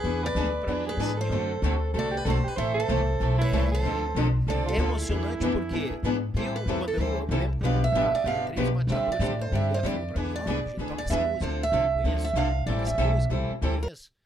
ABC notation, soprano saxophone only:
X:1
M:4/4
L:1/8
Q:"Swing" 1/4=190
K:Am
V:1 name="Soprano saxophone"
^G B4 G2 A- | A4 A G A G | c A4 E2 A- | A3 z A F2 E- |
E6- E z | z8 | z8 | z8 |
z8 | z8 | z8 |]